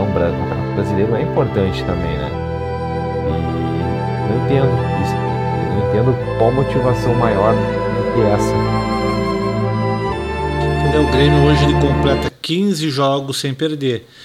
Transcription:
Already playing: double bass section C2, cello section C2, viola section G3 E4, violin section A4, violin D5
0.38 violin C5
0.87 violin D5
1.36 violin section G4, violin E5
1.84 violin section A4
2.32 double bass section E1, cello section E2, viola section G3 E4, violin section B4, violin G5
3.30 violin section G4, violin G5
3.80 violin section A4
4.30 violin section B4
4.79 violin section G4, violin A5
5.27 violin section A4, violin G5
5.75 violin section B4
6.22 double bass section A1, cello section A2, viola section G3 E4, violin section C5, violin A5
6.72 violin section B4
7.69 violin B5
8.17 violin section A4, violin C6
8.67 violin section G4
9.15 violin section E4
9.63 violin section G4, violin B5
10.11 double bass section D2, cello section D3, viola section F4, violin section A4, violin A5
10.60 violin section F4
11.08 viola section F3
12.05 violin section A4, violin F5

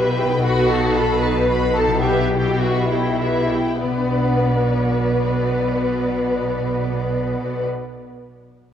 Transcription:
Already playing: double bass section B1, harp B2 E4 G4 B4 B5, cello section B2, viola section G4 B4, violin section B4 E5
0.17 viola section E4 G4, violin section G5
0.25 harp B2
0.29 harp D#4
0.33 harp A4
0.38 harp B4
0.42 double bass section B1, cello section B2, violin section F#4 B5, viola section F#4 B4
0.70 viola section D#4 A4, violin section A5
0.95 viola section F#4 B4, violin section A4 B5
1.21 viola section D#4 A4, violin section B4 A5
1.49 viola section F#4 B4, violin section B5
1.75 viola section D#4 A4, violin section A4 A5
1.86 harp B2 E4
1.95 harp G4
2.00 violin section G4 E5, harp B4
2.06 viola section G4 B4
2.31 viola section E4 G4, violin section G5
2.59 violin section F#4 E5, viola section G4
2.63 viola section B4
2.90 violin section E4 G5, viola section E4 G4
3.20 viola section G4 B4, violin section E5
3.52 viola section E4 G4, violin section G5
3.83 double bass section B1, cello section B2, harp B2, violin section B3 D5, viola section B3 B4
3.91 harp B3
3.98 harp D4
4.04 harp F#4
4.12 harp B4
4.19 harp F#5

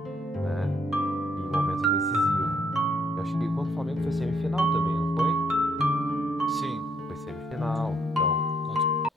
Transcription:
Already playing: harp D3 A3 F4
0.05 harp C4
0.34 harp G2
0.62 harp D3
0.93 harp B3, celesta D6
1.53 harp D3, celesta D6
1.83 harp G3, celesta F6
2.12 harp A2, celesta E6
2.43 harp E3
2.72 harp C#4, celesta C#6
3.33 harp E3
3.65 harp A3
3.96 harp E2
4.28 harp E3
4.58 harp C#4, celesta C#6
5.19 harp E3, celesta C#6
5.49 harp A3, celesta E6
5.78 harp D3, celesta D6
6.09 harp A3
6.39 harp A4, celesta C#6
6.99 harp A3
7.28 harp F4
7.57 harp D#3
7.86 harp A#3
8.16 harp G4, celesta C6
8.74 harp A#3, celesta C6
9.05 celesta A#5

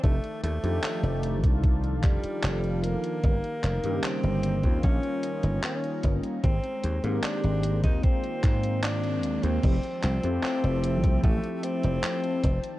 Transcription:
Already playing: analog synth pad D#3 D5 G5 A5
0.03 slap bass F1, analog polysynth F3 A3 D4 D#4 G4, tenor saxophone A3, kick, closed hi-hat
0.24 closed hi-hat
0.43 slap bass D#2, tenor saxophone A3, closed hi-hat
0.63 slap bass F2, analog polysynth F3 A3 D4 D#4 G4, closed hi-hat
0.84 clap, closed hi-hat
1.03 slap bass F1, closed hi-hat
1.23 analog synth pad F5, closed hi-hat
1.42 slap bass C2, analog polysynth F3 D4 D#4 F4 A4, kick, closed hi-hat
1.64 kick, closed hi-hat
1.84 closed hi-hat
2.03 slap bass F1, tenor saxophone G3, kick, clap, closed hi-hat
2.24 muted slap bass stroke, closed hi-hat
2.43 slap bass F1, clap, closed hi-hat
2.64 closed hi-hat
2.83 tenor saxophone A#3, closed hi-hat
3.04 closed hi-hat
3.23 slap bass G1, analog polysynth D#3 G3 A#3 C#4 G4, analog synth pad D#5 G5 A#5, kick, closed hi-hat
3.44 closed hi-hat
3.64 slap bass F1, clap, closed hi-hat
3.83 slap bass G2, analog polysynth C#3 D#3 G3 A#3 G4, closed hi-hat
4.03 tenor saxophone C4, clap, closed hi-hat
4.23 slap bass G1, closed hi-hat
4.43 closed hi-hat
4.62 slap bass D#2, analog polysynth D#3 G3 A#3 C#4 F4, kick, closed hi-hat
4.83 slap bass A#1, tenor saxophone C#4, kick, closed hi-hat
5.03 closed hi-hat
5.23 closed hi-hat
5.43 slap bass G1, closed hi-hat
5.63 tenor saxophone C#4, clap, closed hi-hat
5.84 closed hi-hat
6.03 slap bass G1, kick, closed hi-hat
6.24 closed hi-hat
6.43 slap bass G#1, analog polysynth D#3 G#3 A#3 C4 G4, analog synth pad G#3 C5 G5, tenor saxophone C4, kick, closed hi-hat
6.64 closed hi-hat
6.84 slap bass D#2, closed hi-hat
7.03 slap bass G#2, analog polysynth D#3 G#3 A#3 C4 G4, tenor saxophone A#3, closed hi-hat
7.23 tenor saxophone D4, clap, closed hi-hat
7.44 slap bass G#1, closed hi-hat
7.63 closed hi-hat
7.82 slap bass D#2, analog polysynth D#3 G#3 A#3 C4 F4, tenor saxophone D#4, kick, closed hi-hat
8.03 tenor saxophone C4, kick, closed hi-hat
8.24 closed hi-hat
8.44 slap bass G#2, kick, clap, closed hi-hat
8.63 closed hi-hat
8.83 tenor saxophone D4, clap, closed hi-hat
9.04 closed hi-hat
9.23 slap bass D#2, closed hi-hat
9.43 slap bass D#2, tenor saxophone C4, closed hi-hat
9.62 slap bass F1, analog polysynth F3 A3 C4 E4 G4, analog synth pad F3 E5 G5 A5, kick, closed hi-hat, crash
9.83 closed hi-hat
10.03 slap bass C2, tenor saxophone C4, clap, closed hi-hat
10.22 slap bass F2, analog polysynth F3 A3 C4 E4 G4, closed hi-hat
10.43 clap, closed hi-hat
10.64 slap bass F1, closed hi-hat
10.84 closed hi-hat
11.02 slap bass C2, analog polysynth F3 A3 C4 E4 G4, kick, closed hi-hat
11.23 slap bass A1, tenor saxophone A3, kick, closed hi-hat
11.44 closed hi-hat
11.63 tenor saxophone C4, closed hi-hat
11.83 slap bass F1, closed hi-hat
12.03 clap, closed hi-hat
12.24 closed hi-hat
12.44 slap bass F1, analog synth pad D#3 D5, kick, closed hi-hat
12.64 closed hi-hat

